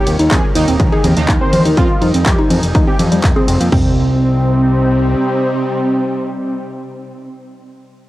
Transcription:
Already playing: C3 D#3 G3 D#4 G4 A#4
0.07 D#2, closed hi-hat, ride
0.19 D#2 D#4, closed hi-hat
0.31 D#2 C4 G#4, kick, clap, closed hi-hat
0.55 D#2 D#3 A#3 D#4, closed hi-hat, ride
0.68 D#1 C4, closed hi-hat
0.80 C#2, kick, closed hi-hat, low conga
0.92 D#4 G#4
1.04 D#2 C4, closed hi-hat, ride, low conga
1.17 D#2 D#3 A#3 D#4, closed hi-hat
1.29 D#2 D#4, kick, clap, closed hi-hat
1.41 C4 C5
1.53 D#2, closed hi-hat, ride, low conga
1.65 D#2 D#4, closed hi-hat
1.77 F2 F3 C4 F4 G#5, kick, closed hi-hat
2.02 F2 D#4, closed hi-hat, ride
2.14 F2 C4, closed hi-hat
2.26 F2 G4, kick, clap, closed hi-hat
2.39 D#4
2.50 F2 C4, closed hi-hat, ride, low conga
2.63 F1, closed hi-hat
2.75 D#2 D#4, kick, closed hi-hat
2.87 C4 G4
2.99 F2, closed hi-hat, ride, low conga
3.12 F2 G3, closed hi-hat
3.24 F1 A#3, kick, clap, closed hi-hat
3.36 C4 G#4
3.48 F1 C4, closed hi-hat, ride
3.61 F2 A#3, closed hi-hat
3.72 C2 C3 G3 C4 D#4 G4, kick, floor tom, crash

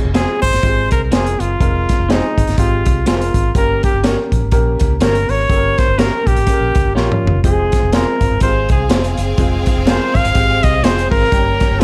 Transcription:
0.05 F1
0.14 G#3 C4 F4 G4 G#4 C5, snare, closed hi-hat
0.21 G#4
0.42 G#1 C5, kick, closed hi-hat
0.53 G1, snare, closed hi-hat
0.63 G#1 G#3 C4 F4 G4, kick, closed hi-hat
0.69 G#4
0.91 C2 A#4, kick, closed hi-hat
1.11 F1 G#3 C4 F4 G#4 A#4 C5, snare, closed hi-hat
1.26 closed hi-hat
1.40 F#1 F4, closed hi-hat
1.60 F1 G#3 C4 F4 A#4, kick, closed hi-hat
1.89 kick, snare, closed hi-hat
2.00 F1
2.09 G#3 C4 D#4 F4 G4 G#4 C5, snare, closed hi-hat
2.15 G#4
2.38 G#1, kick, closed hi-hat
2.47 G1, snare, closed hi-hat
2.58 G#1 G#3 C4 F4 G4, kick, closed hi-hat
2.86 C2, kick, closed hi-hat
3.06 G#3 C4 F4 G#4 C5, snare, closed hi-hat
3.12 A#4
3.21 closed hi-hat
3.34 G#1, kick, closed hi-hat
3.55 G1 A#3 C#4 G4 A#4, kick, closed hi-hat
3.83 G4, kick, closed hi-hat
3.94 G1
4.03 A#3 C#4 G4 A#4 C#5, snare, closed hi-hat
4.32 A#1, kick, closed hi-hat
4.43 G#1
4.51 A#1 A#3 C#4 G4 A#4, kick, closed hi-hat
4.79 C#2, kick, closed hi-hat
5.01 G1 G#3 C#4 G4 A#4 C5 C#5, snare, closed hi-hat
5.07 A#3
5.15 closed hi-hat
5.29 G#1 C#5, open hi-hat
5.50 G1 A#3 C#4 G4 A4, kick, closed hi-hat
5.56 A#4
5.78 C5, kick, snare, closed hi-hat
5.88 G1
5.98 A#3 C#4 G4 A#4 C#5, snare, closed hi-hat
6.27 A#1 G4, kick, closed hi-hat
6.36 G#1, closed hi-hat
6.47 A#3 C#4 G4 G#4, kick, closed hi-hat
6.53 A#4
6.61 A#1
6.75 C#2, kick, closed hi-hat
6.85 G1
6.94 A#1 A#3 C#4 F4 G4 A#4 C#5, snare
7.12 mid tom
7.24 G1, floor tom
7.35 F1
7.44 F1 G#3 C4 F4 G4 G#4 C5, kick, closed hi-hat
7.50 G#4
7.72 kick, snare, closed hi-hat
7.83 F1
7.93 G#3 C4 F4 G#4 A#4 C5, snare, closed hi-hat
8.21 G#1, kick, closed hi-hat
8.31 G1
8.40 G#1 G#3 C4 F4 G4 G#4 C5 F5, kick, closed hi-hat
8.47 G#4
8.69 C2 G#4, kick, closed hi-hat
8.89 F1 G#3 C4 F4 G4 G#4 C5, snare, closed hi-hat
8.96 G#4
9.04 closed hi-hat
9.17 F#1, closed hi-hat
9.38 F1 G#3 C4 F4 G#4, kick, closed hi-hat
9.66 kick, closed hi-hat
9.76 F1
9.86 G#3 C4 F4 G#4 A#4 C5, snare, closed hi-hat
10.15 G#1 F5, kick, closed hi-hat
10.25 G1, closed hi-hat
10.34 G#1 G#3 C4 F4 G4, kick, closed hi-hat
10.63 C2 D#5, kick, closed hi-hat
10.83 F1 G#3 C4 F4 G4 G#4 C5, snare, closed hi-hat
10.89 G#4
10.98 closed hi-hat
11.11 G#1 A#4, kick, open hi-hat
11.31 G1 G3 A#3 C#4 G4 A#4 G5, kick, closed hi-hat
11.60 kick, snare, closed hi-hat
11.71 G1
11.80 G3 F4

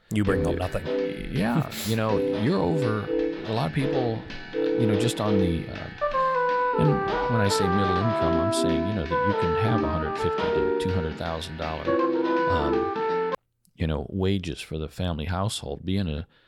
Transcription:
0.24 E2 C4 D4 G4 B4, kick, ride
0.48 muted upright bass stroke, kick
0.61 D2, kick, hi-hat pedal, ride
0.85 C4 D4 G4 B4, snare
0.98 F2, kick, ride
1.35 G2, kick, hi-hat pedal, ride
1.72 A2, kick, ride
1.84 G2
1.95 E2, ride
2.09 B2 C4 D4 G4 B4, kick, hi-hat pedal, ride
2.32 snare
2.45 A2, kick, ride
2.69 C4 D4 G4 B4
2.82 G2, kick, hi-hat pedal, ride
3.07 D4 E4 A4 B4
3.19 E2, kick, ride
3.31 snare
3.43 snare
3.56 D2, kick, hi-hat pedal, ride
3.79 D4 E4 A4 B4, snare, ride
3.92 C2, kick, snare, ride
4.16 kick
4.29 B1, kick, hi-hat pedal, ride
4.53 D4 E4 A4 B4, ride
4.66 A1, kick, ride
4.78 snare
4.92 snare
5.03 E2, kick, hi-hat pedal, ride
5.15 snare
5.25 D4 E4 A4 B4, snare, ride
5.39 C2, kick, ride
5.75 B1, kick, hi-hat pedal, ride
5.98 D5, ride
6.11 E2 C5, kick, ride
6.34 B4, ride
6.48 G2, kick, hi-hat pedal, ride
6.73 C4 D4 G4 A4 B4
6.85 A2 G4, kick, ride
7.08 snare, ride
7.12 B4
7.21 B2, hi-hat pedal
7.44 snare, ride
7.50 A4
7.58 E2, kick, ride
7.63 G4
7.71 snare
7.83 snare
7.95 D2, kick, hi-hat pedal, ride
8.01 E4
8.08 snare
8.20 B3 C#4 E4 G4, snare
8.32 A1, kick, ride
8.56 B3 C#4 E4 G4
8.69 C#2, kick, hi-hat pedal, ride
8.92 ride
9.05 D2, kick, ride
9.11 B4
9.28 snare
9.33 A4
9.41 C2, kick, hi-hat pedal, ride
9.65 A3 D4 D#4 G4, ride
9.78 B1, kick, ride
9.82 D#4
10.05 G4
10.15 D#2 A4, kick, hi-hat pedal, ride
10.38 A#4, snare, ride
10.51 E2 A#3 D4 F#4 G4
10.88 D2, kick, hi-hat pedal, ride
11.11 kick, ride
11.25 D#2, kick, ride
11.62 G2, kick, hi-hat pedal, ride
11.85 C4 E4 F4 B4 C#5, ride
11.99 D2 C5, kick, ride
12.11 A#4, snare
12.22 B4, snare
12.36 F2, kick, hi-hat pedal, ride
12.59 C4 E4 F4 A4
12.72 G2 G4, kick, ride
12.95 A4, kick, ride
13.08 F2, hi-hat pedal
13.32 C5

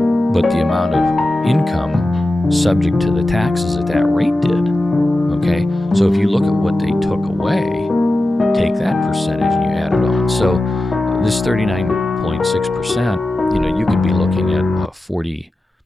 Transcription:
Already playing: G2 D#3 G3 A#3 D#4
0.44 G3 C#5
0.69 D#5
0.93 D#3 G5
1.18 A#5
1.45 G3
1.94 F2
2.44 D3
2.93 F3
3.42 F4
3.93 D4
4.43 F3
4.92 D3
5.43 F3
5.91 G2
6.40 D#3
6.90 G3
7.40 D#4
7.90 A#3
8.40 G3 D#5
8.90 D#3 G5
9.41 G3 G5
9.92 B1 B2
10.42 F#3
10.92 D#4
11.90 F#4
12.40 A#4
12.89 F#4
13.39 D#4
13.88 F#1 F#2
14.37 F#3

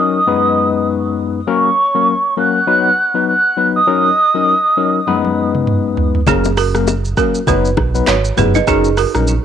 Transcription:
Already playing: F#3 C#4 D#4 A#4
0.00 D#6
0.27 F#2 G#3 B3 D#4 B4
1.47 F#3 A#3 C#4 A#4 C#6
1.94 F#3 A#3 C#4 A#4
2.37 F#3 A#3 C#4 A#4 F#6
2.67 F#3 B3 D#4 B4
3.14 F#3 B3 D#4 B4
3.28 F#6
3.57 F#3 B3 D#4 B4
3.76 D#6
3.87 F#3 C#4 D#4 A#4
4.34 F#3 C#4 D#4 A#4
4.77 F#3 C#4 D#4 A#4
5.07 F#2 G#3 B3 D#4 B4, high tom
5.25 high tom
5.55 mid tom
5.67 mid tom
5.97 floor tom
6.15 floor tom
6.27 F#1 F#3 A#3 C#4 G#4 A#4, kick, cross-stick, low conga, shaker
6.44 high bongo, shaker
6.57 F#4 A#4, cross-stick, open hi-hat, shaker
6.75 F#3 A#3 C#4 A#4, cross-stick, shaker
6.88 high bongo, shaker
7.05 shaker
7.17 F#3 A#3 C#4 F#4 A#4, kick, cross-stick, shaker
7.35 shaker
7.47 F#1 F#3 B3 D#4 F#4 B4, kick, low conga, shaker
7.65 shaker
7.77 B1, kick, cross-stick, low bongo
7.95 F#3 B3 D#4 B4, shaker
8.07 G#1 F#4 C#5, cross-stick, clap, high bongo, shaker
8.25 shaker
8.37 F#1 F#3 B3 D#4 G#4 B4, mid tom, low conga, shaker
8.55 B4 D#5, low bongo, shaker
8.67 F#1 F#3 C#4 D#4 G#4 A#4, kick, cross-stick, shaker
8.84 shaker
8.97 F#4 A#4, cross-stick, open hi-hat, shaker
9.15 A#1 F#3 C#4 D#4 A#4, cross-stick, shaker
9.28 shaker

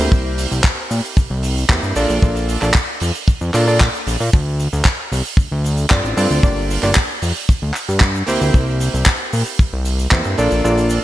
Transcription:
Already playing: A#3 C4 E4 G4 C5
0.12 C2, kick, shaker
0.38 open hi-hat, shaker
0.51 C2, shaker
0.64 kick, clap, shaker
0.91 A#2, open hi-hat, shaker
1.05 shaker
1.17 C2, kick, shaker
1.30 C2
1.43 open hi-hat, shaker
1.58 shaker
1.69 E2 A#3 C4 E4 G4 C5, kick, clap, shaker
1.83 G2, shaker
1.96 A#1 A#3 D4 F4 A4 D5, open hi-hat, shaker
2.09 A#1, shaker
2.22 A#1 A#3 D4 F4 A4 D5, kick, shaker
2.35 open hi-hat, shaker
2.49 open hi-hat, shaker
2.61 A#1 A#3 D4 F4 A4 D5, clap, shaker
2.74 kick, clap, shaker
3.00 F2, open hi-hat, shaker
3.15 shaker
3.28 kick, shaker
3.41 F2, shaker
3.53 A#2 A#3 D4 F4 A4 D5, clap, open hi-hat, shaker
3.67 A#3 D4 F4 A4 D5, shaker
3.80 kick, clap, shaker
3.95 shaker
4.07 A#1, open hi-hat, shaker
4.20 A#2, shaker
4.33 D2, kick, shaker
4.60 open hi-hat, shaker
4.73 D2, shaker
4.85 kick, clap, shaker
5.12 C2, open hi-hat, shaker
5.26 shaker
5.37 D2, kick, shaker
5.52 D2
5.64 open hi-hat, shaker
5.78 shaker
5.90 G2 C4 D4 F4 A4 D5, kick, clap, shaker
6.04 A1, shaker
6.17 G2 C4 D4 F4 A4 D5, open hi-hat, shaker
6.31 D2, shaker
6.43 G1 A#3 D4 F4 G4 D5, kick, shaker
6.56 open hi-hat
6.70 open hi-hat, shaker
6.83 G1 A#3 D4 F4 G4 D5, clap, shaker
6.95 kick, clap, shaker
7.22 F2, open hi-hat, shaker
7.36 shaker
7.49 kick, shaker
7.62 D2
7.74 clap, open hi-hat, shaker
7.89 G2, shaker
8.00 kick, clap, shaker
8.15 shaker
8.27 D2 A#3 C4 E4 G4 C5, open hi-hat, shaker
8.41 D2, shaker
8.54 C2, kick, shaker
8.80 open hi-hat, shaker
8.94 C2, shaker
9.06 kick, clap, shaker
9.33 A#2, open hi-hat, shaker
9.46 shaker
9.59 C2, kick, shaker
9.73 C2
9.85 open hi-hat, shaker
9.99 shaker
10.11 E2 A#3 C4 E4 G4 C5, kick, clap, shaker
10.24 G2, shaker
10.38 A#1 A#3 D4 F4 A4 D5, open hi-hat, shaker
10.51 A#1, shaker
10.64 A#1 A#3 D4 F4 A4 D5, shaker
10.77 open hi-hat, shaker
10.90 open hi-hat, shaker

